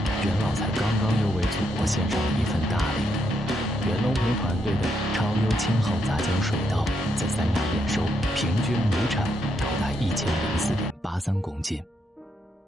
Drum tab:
CC |xxxxxxxx|xxxxxxxx|xxxxxxxx|xxxxxxxx|
SD |--o---o-|--o---o-|--o---o-|--o---o-|
BD |o---o---|o---o---|o---o---|o---o---|